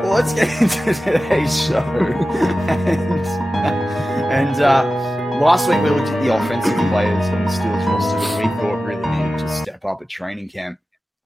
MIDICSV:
0, 0, Header, 1, 2, 480
1, 0, Start_track
1, 0, Key_signature, -6, "minor"
1, 0, Tempo, 603015
1, 83, Time_signature, 2, 2, 24, 8
1, 1042, Tempo, 561272
1, 2002, Tempo, 551978
1, 3922, Tempo, 541516
1, 7282, Tempo, 608519
1, 8242, End_track
2, 0, Start_track
2, 0, Title_t, "Grand piano"
2, 0, Program_c, 0, 0
2, 0, Control_c, 0, 64, 127
2, 0, Note_on_c, 0, 46, 61
2, 0, Note_on_c, 0, 58, 48
2, 0, Note_on_c, 0, 70, 53
2, 0, Note_on_c, 0, 74, 51
2, 0, Note_on_c, 0, 80, 56
2, 0, Note_on_c, 0, 82, 73
2, 83, Note_off_c, 0, 74, 0
2, 89, Note_off_c, 0, 82, 0
2, 89, Note_on_c, 0, 82, 69
2, 90, Note_on_c, 0, 39, 53
2, 100, Control_c, 0, 64, 0
2, 104, Note_off_c, 0, 80, 0
2, 105, Note_off_c, 0, 58, 0
2, 107, Note_off_c, 0, 70, 0
2, 108, Note_off_c, 0, 46, 0
2, 210, Note_on_c, 0, 58, 46
2, 210, Note_on_c, 0, 78, 50
2, 238, Control_c, 0, 64, 127
2, 281, Note_off_c, 0, 82, 0
2, 325, Note_on_c, 0, 70, 41
2, 402, Note_off_c, 0, 58, 0
2, 402, Note_off_c, 0, 78, 0
2, 447, Note_on_c, 0, 75, 49
2, 519, Note_off_c, 0, 70, 0
2, 568, Note_on_c, 0, 58, 37
2, 568, Note_on_c, 0, 78, 40
2, 640, Note_off_c, 0, 75, 0
2, 690, Note_on_c, 0, 70, 46
2, 761, Note_off_c, 0, 58, 0
2, 761, Note_off_c, 0, 78, 0
2, 813, Note_on_c, 0, 78, 50
2, 882, Note_off_c, 0, 70, 0
2, 928, Note_on_c, 0, 70, 40
2, 929, Note_on_c, 0, 58, 39
2, 999, Note_off_c, 0, 78, 0
2, 1017, Note_off_c, 0, 39, 0
2, 1040, Note_on_c, 0, 39, 62
2, 1042, Note_off_c, 0, 70, 0
2, 1043, Note_off_c, 0, 58, 0
2, 1044, Note_on_c, 0, 82, 78
2, 1058, Control_c, 0, 64, 0
2, 1161, Note_on_c, 0, 75, 52
2, 1163, Note_on_c, 0, 58, 48
2, 1221, Control_c, 0, 64, 127
2, 1236, Note_off_c, 0, 82, 0
2, 1286, Note_on_c, 0, 82, 55
2, 1355, Note_off_c, 0, 75, 0
2, 1356, Note_off_c, 0, 58, 0
2, 1401, Note_on_c, 0, 75, 55
2, 1477, Note_off_c, 0, 82, 0
2, 1521, Note_on_c, 0, 58, 47
2, 1523, Note_on_c, 0, 70, 50
2, 1595, Note_off_c, 0, 75, 0
2, 1642, Note_on_c, 0, 82, 57
2, 1715, Note_off_c, 0, 58, 0
2, 1716, Note_off_c, 0, 70, 0
2, 1762, Note_on_c, 0, 80, 47
2, 1835, Note_off_c, 0, 82, 0
2, 1882, Note_off_c, 0, 80, 0
2, 1883, Note_on_c, 0, 82, 54
2, 1885, Note_on_c, 0, 58, 47
2, 1972, Note_off_c, 0, 39, 0
2, 1981, Note_off_c, 0, 82, 0
2, 1994, Note_on_c, 0, 82, 78
2, 1995, Note_on_c, 0, 42, 67
2, 2003, Note_off_c, 0, 58, 0
2, 2020, Control_c, 0, 64, 0
2, 2122, Note_on_c, 0, 75, 53
2, 2123, Note_on_c, 0, 58, 50
2, 2137, Control_c, 0, 64, 127
2, 2191, Note_off_c, 0, 82, 0
2, 2242, Note_on_c, 0, 82, 56
2, 2315, Note_off_c, 0, 58, 0
2, 2315, Note_off_c, 0, 75, 0
2, 2363, Note_on_c, 0, 75, 57
2, 2435, Note_off_c, 0, 82, 0
2, 2477, Note_on_c, 0, 58, 50
2, 2479, Note_on_c, 0, 70, 54
2, 2556, Note_off_c, 0, 75, 0
2, 2591, Note_on_c, 0, 82, 59
2, 2674, Note_off_c, 0, 58, 0
2, 2675, Note_off_c, 0, 70, 0
2, 2721, Note_on_c, 0, 80, 53
2, 2791, Note_off_c, 0, 82, 0
2, 2844, Note_off_c, 0, 80, 0
2, 2846, Note_on_c, 0, 58, 51
2, 2848, Note_on_c, 0, 82, 55
2, 2933, Note_off_c, 0, 42, 0
2, 2964, Note_on_c, 0, 44, 74
2, 2964, Note_on_c, 0, 80, 88
2, 2965, Note_off_c, 0, 58, 0
2, 2966, Note_off_c, 0, 82, 0
2, 2981, Control_c, 0, 64, 0
2, 3079, Note_on_c, 0, 75, 57
2, 3081, Note_on_c, 0, 59, 56
2, 3114, Control_c, 0, 64, 127
2, 3156, Note_off_c, 0, 80, 0
2, 3197, Note_on_c, 0, 80, 56
2, 3275, Note_off_c, 0, 59, 0
2, 3275, Note_off_c, 0, 75, 0
2, 3324, Note_on_c, 0, 75, 60
2, 3394, Note_off_c, 0, 80, 0
2, 3442, Note_on_c, 0, 68, 59
2, 3445, Note_on_c, 0, 59, 54
2, 3518, Note_off_c, 0, 75, 0
2, 3562, Note_on_c, 0, 80, 61
2, 3636, Note_off_c, 0, 68, 0
2, 3638, Note_off_c, 0, 59, 0
2, 3679, Note_on_c, 0, 78, 51
2, 3755, Note_off_c, 0, 80, 0
2, 3794, Note_on_c, 0, 59, 56
2, 3795, Note_on_c, 0, 80, 66
2, 3801, Note_off_c, 0, 78, 0
2, 3893, Note_off_c, 0, 44, 0
2, 3903, Note_off_c, 0, 80, 0
2, 3916, Note_on_c, 0, 80, 82
2, 3917, Note_off_c, 0, 59, 0
2, 3918, Note_on_c, 0, 47, 73
2, 3937, Control_c, 0, 64, 0
2, 4039, Note_on_c, 0, 75, 55
2, 4040, Note_on_c, 0, 59, 53
2, 4084, Control_c, 0, 64, 127
2, 4110, Note_off_c, 0, 80, 0
2, 4161, Note_on_c, 0, 80, 62
2, 4232, Note_off_c, 0, 59, 0
2, 4232, Note_off_c, 0, 75, 0
2, 4279, Note_on_c, 0, 75, 64
2, 4352, Note_off_c, 0, 80, 0
2, 4402, Note_on_c, 0, 59, 56
2, 4403, Note_on_c, 0, 68, 62
2, 4471, Note_off_c, 0, 75, 0
2, 4522, Note_on_c, 0, 80, 69
2, 4593, Note_off_c, 0, 59, 0
2, 4594, Note_off_c, 0, 68, 0
2, 4639, Note_on_c, 0, 78, 60
2, 4713, Note_off_c, 0, 80, 0
2, 4759, Note_on_c, 0, 59, 58
2, 4759, Note_on_c, 0, 80, 70
2, 4760, Note_off_c, 0, 78, 0
2, 4850, Note_off_c, 0, 47, 0
2, 4879, Note_off_c, 0, 59, 0
2, 4880, Note_off_c, 0, 80, 0
2, 4883, Note_on_c, 0, 44, 82
2, 4883, Note_on_c, 0, 82, 96
2, 4896, Control_c, 0, 64, 0
2, 5003, Note_on_c, 0, 58, 55
2, 5004, Note_on_c, 0, 74, 58
2, 5029, Control_c, 0, 64, 127
2, 5072, Note_off_c, 0, 82, 0
2, 5124, Note_on_c, 0, 82, 65
2, 5191, Note_off_c, 0, 58, 0
2, 5192, Note_off_c, 0, 74, 0
2, 5240, Note_on_c, 0, 74, 67
2, 5311, Note_off_c, 0, 82, 0
2, 5358, Note_on_c, 0, 70, 63
2, 5359, Note_on_c, 0, 58, 58
2, 5429, Note_off_c, 0, 74, 0
2, 5477, Note_on_c, 0, 82, 70
2, 5547, Note_off_c, 0, 58, 0
2, 5547, Note_off_c, 0, 70, 0
2, 5598, Note_on_c, 0, 80, 59
2, 5666, Note_off_c, 0, 82, 0
2, 5708, Note_on_c, 0, 82, 62
2, 5712, Note_on_c, 0, 58, 60
2, 5714, Note_off_c, 0, 80, 0
2, 5802, Note_off_c, 0, 44, 0
2, 5809, Note_off_c, 0, 82, 0
2, 5823, Note_on_c, 0, 82, 94
2, 5825, Note_on_c, 0, 42, 84
2, 5830, Note_off_c, 0, 58, 0
2, 5846, Control_c, 0, 64, 0
2, 5939, Note_on_c, 0, 58, 52
2, 5939, Note_on_c, 0, 75, 66
2, 5990, Control_c, 0, 64, 127
2, 6015, Note_off_c, 0, 82, 0
2, 6063, Note_on_c, 0, 82, 64
2, 6133, Note_off_c, 0, 58, 0
2, 6133, Note_off_c, 0, 75, 0
2, 6186, Note_on_c, 0, 75, 69
2, 6255, Note_off_c, 0, 82, 0
2, 6301, Note_on_c, 0, 70, 63
2, 6303, Note_on_c, 0, 58, 59
2, 6377, Note_off_c, 0, 75, 0
2, 6427, Note_on_c, 0, 82, 71
2, 6495, Note_off_c, 0, 58, 0
2, 6495, Note_off_c, 0, 70, 0
2, 6546, Note_on_c, 0, 80, 58
2, 6618, Note_off_c, 0, 82, 0
2, 6666, Note_off_c, 0, 80, 0
2, 6666, Note_on_c, 0, 58, 58
2, 6666, Note_on_c, 0, 82, 60
2, 6754, Note_off_c, 0, 42, 0
2, 6781, Note_on_c, 0, 83, 96
2, 6785, Note_on_c, 0, 44, 75
2, 6786, Note_off_c, 0, 58, 0
2, 6786, Note_off_c, 0, 82, 0
2, 6802, Control_c, 0, 64, 0
2, 6906, Note_on_c, 0, 76, 55
2, 6910, Note_on_c, 0, 59, 57
2, 6949, Control_c, 0, 64, 127
2, 6979, Note_off_c, 0, 83, 0
2, 7036, Note_on_c, 0, 83, 57
2, 7104, Note_off_c, 0, 76, 0
2, 7106, Note_off_c, 0, 59, 0
2, 7160, Note_on_c, 0, 76, 61
2, 7234, Note_off_c, 0, 83, 0
2, 7267, Note_off_c, 0, 44, 0
2, 7284, Note_off_c, 0, 76, 0
2, 7285, Note_on_c, 0, 46, 60
2, 7289, Note_on_c, 0, 82, 82
2, 7299, Control_c, 0, 64, 0
2, 7400, Note_on_c, 0, 58, 50
2, 7401, Note_on_c, 0, 74, 57
2, 7425, Control_c, 0, 64, 127
2, 7471, Note_off_c, 0, 82, 0
2, 7519, Note_on_c, 0, 82, 61
2, 7589, Note_off_c, 0, 58, 0
2, 7590, Note_off_c, 0, 74, 0
2, 7636, Note_on_c, 0, 74, 53
2, 7711, Note_off_c, 0, 82, 0
2, 7746, Note_off_c, 0, 46, 0
2, 7759, Note_off_c, 0, 74, 0
2, 7759, Note_on_c, 0, 39, 67
2, 7759, Note_on_c, 0, 82, 83
2, 7777, Control_c, 0, 64, 0
2, 7879, Note_on_c, 0, 75, 56
2, 7882, Note_on_c, 0, 58, 49
2, 7898, Control_c, 0, 64, 127
2, 7955, Note_off_c, 0, 82, 0
2, 8000, Note_on_c, 0, 82, 52
2, 8074, Note_off_c, 0, 75, 0
2, 8075, Note_off_c, 0, 58, 0
2, 8123, Note_on_c, 0, 75, 58
2, 8193, Note_off_c, 0, 82, 0
2, 8242, Note_off_c, 0, 39, 0
2, 8242, Note_off_c, 0, 75, 0
2, 8242, End_track
0, 0, End_of_file